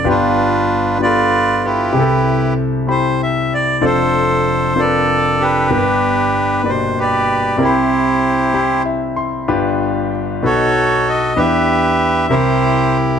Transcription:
<<
  \new Staff \with { instrumentName = "Accordion" } { \time 6/8 \key c \major \tempo 4. = 64 << { b'4. d''4 b'8~ | b'4 r8 c''8 e''8 d''8 | c''4. d''4 b'8~ | b'4. c''8 d''4 |
c''2 r4 | r4. des''4 dis''8 | e''4. c''4 r8 | } \\ { <d' f'>4. <f' b'>4 <e' g'>8~ | <e' g'>4 r2 | a'4. a'4 <d' g'>8~ | <d' g'>4. r8 <g' b'>4 |
<e' g'>2 r4 | r4. <fis' a'>4. | <g' b'>4. <e' g'>4. | } >> }
  \new Staff \with { instrumentName = "Grand piano" } { \time 6/8 \key c \major << { r2. | r2. | r2. | r2. |
r2 e''8 c'''8 | r2. | r2. | } \\ { <b d' f' g'>4 r8 <b d' f' g' a'>4 r8 | <c' e' g' aes' a'>4 r8 <c' e' g' b''>4 r8 | <c' d' f' a'>4 r8 <c' d' f' bes' b'>4 r8 | <b d' g' bes' b'>4 r8 <b, bes d' g' d''>4 r8 |
<c' e' g' bes' b''>4 r8 <c' e' g' b''>4 r8 | <d' f' g' b'>4 r8 <dis' fis' a' b'>4 r8 | <d' e' g' b'>4 r8 <c' e' g' bes'>4 r8 | } >> }
  \new Staff \with { instrumentName = "Grand piano" } { \clef bass \time 6/8 \key c \major <g,, g,>2. | <c, c>2. | <f,, f,>2. | <g,, g,>2. |
<c, c>2. | <g,, g,>4. <b,, b,>4. | <e, e>4. <c, c>4. | }
>>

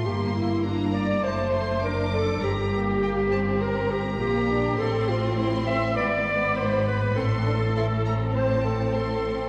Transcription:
<<
  \new Staff \with { instrumentName = "Violin section" } { \time 4/4 \key g \dorian \tempo 4 = 101 c'''4 bes''4 a''8 c'''8 d'''4 | bes''8 bes''8 g''8 a''8 bes''2 | c'''4 c'''4 b''8 b''4. | c'''4 c'''8 bes''8 a''4 c'''4 | }
  \new Staff \with { instrumentName = "Clarinet" } { \time 4/4 \key g \dorian g'8 e'8 d'8 d''8 c''8 r8 bes'8 a'8 | g'2 bes'8 g'8 g'4 | a'8 f'8 e'8 e''8 d''4 c''8 b'8 | a'4. r8 c''8 a'8 a'4 | }
  \new Staff \with { instrumentName = "Viola section" } { \time 4/4 \key g \dorian g'8 e'8 d'8 d''8 c''4 bes'8 a'8 | g'2 bes'8 g'8 g'4 | a'8 f'8 e'8 e''8 d''4 c''8 b'8 | a'2 c''8 a'8 a'4 | }
  \new Staff \with { instrumentName = "Violin section" } { \time 4/4 \key g \dorian bes4 bes4 a4 d'4 | c'8 bes8 bes8 c'4. bes8 d'8 | c'2 b8 b4. | c'8 d'8 e'8 c'2~ c'8 | }
  \new Staff \with { instrumentName = "Cello section" } { \clef bass \time 4/4 \key g \dorian g,2 fis,2 | g,2. bes,4 | a,2 gis,2 | a,1 | }
  \new Staff \with { instrumentName = "Double bass section" } { \clef bass \time 4/4 \key g \dorian g,,2 fis,,2 | g,,2. bes,,4 | a,,2 gis,,2 | a,,1 | }
>>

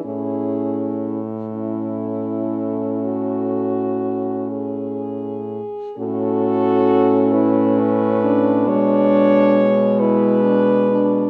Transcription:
<<
  \new Staff \with { instrumentName = "French horn" } { \time 12/8 \key a \major \tempo 4. = 43 gis'4 r8 a'2. r4. | a'4. b'4. cis''4. b'4. | }
  \new Staff \with { instrumentName = "French horn" } { \time 12/8 \key a \major e'4 r8 e'4. fis'4. gis'4. | fis'4. e'8 cis'8 d'2 e'8 d'8 d'8 | }
  \new Staff \with { instrumentName = "French horn" } { \time 12/8 \key a \major cis'4 r8 cis'1 r8 | cis'2. gis2. | }
  \new Staff \with { instrumentName = "French horn" } { \clef bass \time 12/8 \key a \major a,1~ a,4. r8 | a,2. b,2. | }
>>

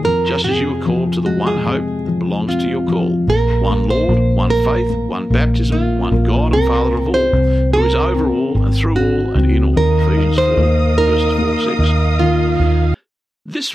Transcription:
<<
  \new Staff \with { instrumentName = "String section" } { \time 4/4 \key aes \mixolydian \tempo 4 = 74 r1 | r1 | r1 | <bes' ees'' f'' ees'''>1 | }
  \new Staff \with { instrumentName = "Nylon-string guitar" } { \time 4/4 \key aes \mixolydian bes'8 aes'4 ges'16 aes'4~ aes'16 f'4 | bes'8. c''8. bes'4. f'4 | bes'8. c''8. bes'4. ges'4 | bes'8. c''8. bes'4. f'4 | }
  \new Staff \with { instrumentName = "Felt piano" } { \time 4/4 \key aes \mixolydian f,8 c8 f8 aes8 c8 f8 c'8 f8 | bes8 bes8 bes8 bes8 bes8 bes8 bes8 bes8 | c'8 c'8 c'8 c'8 c'8 c'8 c'8 c'8 | ees8 ees'8 bes8 ees'8 bes8 ees'8 ees8 ees'8 | }
  \new Staff \with { instrumentName = "Fingered electric bass" } { \clef bass \time 4/4 \key aes \mixolydian r1 | bes,,4 bes,,4~ bes,,16 r16 bes,,4 bes,,8 | c,4 c,4~ c,16 r16 aes,,4 des,8 | ees,4 ees,4~ ees,16 r16 ees,4 ees,8 | }
>>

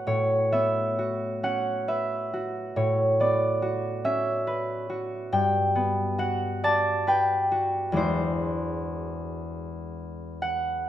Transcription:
\new Staff \with { instrumentName = "Harp" } { \time 6/8 \key a \major \tempo 4. = 45 << { <cis'' fis''>8 e''4 fis''8 e''4 | cis''8 d''4 e''4. | g''4 fis''8 a''8 g''4 | bis'2~ bis'8 fis''8 | } \\ { <a, b fis' b'>8 b8 fis'8 cis'8 b'8 fis'8 | a,8 b8 fis'8 cis'8 b'8 fis'8 | g,8 b8 fis'8 d''8 b'8 fis'8 | <e, gis d' e'>2. | } >> }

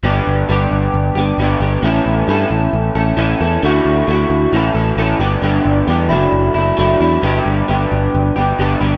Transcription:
<<
  \new Staff \with { instrumentName = "Clean electric guitar" } { \time 4/4 \key g \lydian \tempo 4 = 134 <g, d g b d' g'>4 <g b d' g'>4. <g b d' g'>8 <g, d g b d' g'>8 <g b d' g'>8 | <a, e a cis' a'>4 <e a cis' a'>4. <a cis' a'>8 <a, e a cis' a'>8 <a cis' a'>8 | <d a e' fis'>4 <d a e' fis'>4 <a, e a cis' a'>8 <a cis' a'>8 <a, e a cis' a'>8 <g, d g b d' g'>8 | <g, d g b d' g'>4 <g b d' g'>8 <fis a d' e'>4 <a d' e'>8 <fis a d' e'>8 <a d' e'>8 |
<g, d g b d' g'>4 <g b d' g'>4. <g b d' g'>8 <g, d g b d' g'>8 <g b d' g'>8 | }
  \new Staff \with { instrumentName = "Picked electric bass" } { \clef bass \time 4/4 \key g \lydian g,,8 g,,8 g,,8 g,,8 g,,8 g,,8 g,,8 g,,8 | a,,8 a,,8 g,8 a,,8 a,,8 a,,8 a,,8 e,8 | d,8 d,8 d,8 d,8 a,,8 a,,8 a,,8 g,,8 | g,,8 g,,8 e,8 fis,,8 fis,,8 fis,,8 fis,,8 e,8 |
g,,8 g,,8 g,,8 g,,8 g,,8 g,,8 g,,8 g,,8 | }
>>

